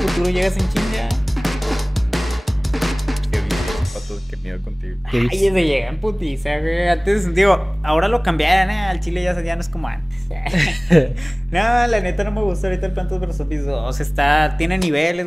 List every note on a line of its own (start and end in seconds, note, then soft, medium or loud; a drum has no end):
0.07 1.09 F1 loud
0.07 snare loud
0.07 closed hi-hat medium
0.17 snare soft
0.24 closed hi-hat medium
0.34 snare soft
0.42 closed hi-hat medium
0.59 kick loud
0.59 snare soft
0.59 closed hi-hat medium
0.76 snare loud
0.76 closed hi-hat medium
0.94 snare soft
0.94 closed hi-hat medium
1.11 1.95 G1 loud
1.11 kick loud
1.11 closed hi-hat medium
1.28 kick medium
1.28 closed hi-hat medium
1.36 snare soft
1.45 snare loud
1.45 closed hi-hat loud
1.45 closed hi-hat medium
1.54 snare soft
1.62 snare medium
1.62 closed hi-hat medium
1.67 snare medium
1.67 closed hi-hat medium
1.71 snare loud
1.71 snare medium
1.71 closed hi-hat medium
1.79 closed hi-hat medium
1.96 2.38 A#1 medium
1.96 kick loud
1.96 closed hi-hat medium
2.13 snare loud
2.13 closed hi-hat medium
2.22 snare soft
2.30 snare soft
2.30 closed hi-hat medium
2.47 2.81 G1 loud
2.47 kick loud
2.47 closed hi-hat medium
2.47 closed hi-hat loud
2.64 kick medium
2.64 closed hi-hat medium
2.74 snare soft
2.81 3.67 G1 loud
2.81 snare loud
2.81 closed hi-hat loud
2.91 snare soft
2.98 closed hi-hat medium
3.08 snare soft
3.08 snare medium
3.16 closed hi-hat medium
3.33 kick loud
3.33 snare soft
3.33 closed hi-hat medium
3.50 snare loud
3.50 closed hi-hat medium
3.50 closed hi-hat loud
3.59 kick medium
3.68 3.78 D1 medium
3.68 snare loud
3.68 closed hi-hat medium
3.76 3.84 G2 loud
3.85 6.58 F1 medium
3.85 crash medium
6.59 9.32 G#1 medium
9.34 12.06 F1 medium
12.08 14.80 G1 medium
14.81 kick medium
14.81 closed hi-hat medium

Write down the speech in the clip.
futuro llegas en chinga. Qué vicioso, pato, qué miedo contigo. ¿Qué Ay, se llega en putiza, güey. Antes, digo, ahora lo cambiaron, ¿eh? Al chile ya, ya no es como antes. no, la neta no me gusta ahorita el Plantas vs Zombies 2. Está, tiene niveles,